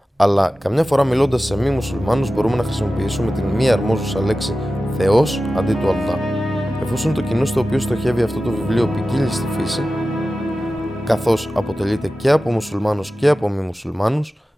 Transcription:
0.09 7.63 C#2 medium
0.09 7.63 G#2 medium
0.09 7.64 C#3 medium
0.26 7.64 F#3 medium
1.78 7.63 B3 medium
1.78 3.85 E4 medium
3.71 9.40 G#2 soft
3.87 7.64 G#2 medium
4.87 10.57 B3 medium
5.27 5.76 C#4 medium
5.54 7.64 D#4 medium
5.74 6.19 D#4 loud
6.20 6.69 D#4 medium
6.67 7.39 B3 medium
7.63 12.02 C#2 medium
7.63 12.01 G#2 medium
7.63 12.03 C#3 medium
7.63 12.01 E4 medium
7.79 12.17 F#3 medium
7.93 12.19 B3 medium
8.06 12.18 E3 medium

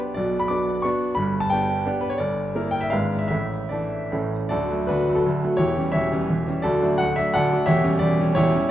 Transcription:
0.00 0.14 B3 medium
0.00 0.14 D4 medium
0.00 0.14 G4 medium
0.14 0.50 B1 medium
0.14 0.49 B2 medium
0.14 0.41 D5 medium
0.40 0.49 B5 medium
0.48 0.82 B3 medium
0.48 0.82 D4 medium
0.48 0.82 F#4 medium
0.48 0.84 D6 medium
0.82 1.14 B3 medium
0.82 1.15 D4 medium
0.82 1.15 F#4 medium
0.82 1.17 C#6 loud
1.15 1.50 G1 medium
1.15 1.50 G2 medium
1.15 1.41 B5 loud
1.40 1.50 A5 medium
1.50 1.83 B3 medium
1.50 1.83 D4 medium
1.50 1.84 G4 medium
1.50 2.02 G5 loud
1.86 2.16 B3 medium
1.86 2.17 D4 medium
1.86 2.17 G4 medium
2.01 2.10 B4 medium
2.10 2.19 C#5 medium
2.18 2.54 G1 medium
2.18 2.54 G2 medium
2.18 2.73 D5 medium
2.55 2.89 A#3 medium
2.55 2.89 E4 medium
2.55 2.89 A#4 medium
2.71 2.82 G5 loud
2.81 2.91 E5 medium
2.90 3.30 G#1 medium
2.90 3.30 G#2 medium
2.90 3.27 G#3 medium
2.90 3.28 D4 soft
2.90 3.28 B4 soft
2.90 3.20 F5 medium
3.19 3.26 E5 medium
3.28 3.71 A1 medium
3.28 3.71 A2 medium
3.28 3.71 E5 medium
3.69 4.09 E3 soft
3.69 4.09 D4 soft
3.69 4.09 A4 medium
3.69 4.11 D5 medium
4.12 4.50 A1 medium
4.12 4.50 A2 medium
4.12 4.48 E3 soft
4.12 4.48 C#4 soft
4.12 4.48 A4 soft
4.49 4.70 D1 medium
4.49 4.70 D2 medium
4.49 4.69 F#4 medium
4.49 4.86 A4 medium
4.49 4.88 D5 medium
4.70 4.87 F#3 soft
4.70 4.88 A3 medium
4.70 4.87 F#4 medium
4.87 5.08 D1 medium
4.87 5.08 D2 medium
4.87 5.15 D4 medium
4.87 5.08 F#4 medium
4.87 5.16 B4 medium
5.08 5.24 F#3 medium
5.08 5.25 A3 medium
5.08 5.15 F#4 medium
5.15 5.57 D4 medium
5.15 5.42 F#4 medium
5.15 5.59 A4 medium
5.26 5.43 D1 medium
5.26 5.43 D2 medium
5.44 5.59 F#3 soft
5.44 5.59 A3 medium
5.44 5.59 F#4 medium
5.57 5.76 E1 medium
5.57 5.76 E2 medium
5.57 5.92 E4 medium
5.57 5.91 G4 medium
5.57 5.91 C#5 medium
5.77 5.93 E3 medium
5.77 5.93 G3 medium
5.77 5.94 C#4 medium
5.92 6.12 E1 medium
5.92 6.12 E2 medium
5.92 6.59 G4 medium
5.92 6.59 C#5 medium
5.92 6.63 E5 loud
6.13 6.28 E3 medium
6.13 6.28 G3 medium
6.13 6.29 C#4 medium
6.30 6.47 E1 medium
6.30 6.47 E2 medium
6.47 6.63 E3 medium
6.47 6.63 G3 medium
6.47 6.63 C#4 medium
6.62 6.81 D1 medium
6.62 6.81 D2 medium
6.62 6.97 F#4 medium
6.62 6.97 A4 medium
6.62 6.99 D5 loud
6.82 6.98 F#3 medium
6.82 6.99 A3 medium
6.82 6.99 D4 medium
6.98 7.18 D1 medium
6.98 7.18 D2 medium
6.98 7.17 F#5 loud
7.16 7.34 F#3 medium
7.16 7.34 A3 medium
7.16 7.34 D4 medium
7.16 7.34 E5 loud
7.34 7.52 D1 medium
7.34 7.52 D2 medium
7.34 7.66 A4 medium
7.34 7.66 D5 medium
7.34 7.67 F#5 loud
7.52 7.67 F#3 medium
7.52 7.67 A3 medium
7.52 7.67 D4 medium
7.66 7.84 E1 medium
7.66 7.84 E2 medium
7.66 7.99 G4 medium
7.66 7.99 C#5 medium
7.66 8.01 E5 loud
7.84 8.00 G3 medium
7.84 8.00 C#4 medium
7.99 8.20 E1 medium
7.99 8.20 E2 medium
7.99 8.37 D5 loud
8.20 8.36 G3 medium
8.20 8.37 C#4 medium
8.35 8.54 E1 medium
8.35 8.54 E2 medium
8.35 8.67 E4 medium
8.35 8.67 G4 medium
8.35 8.69 C#5 loud
8.55 8.69 G3 medium
8.55 8.69 C#4 medium

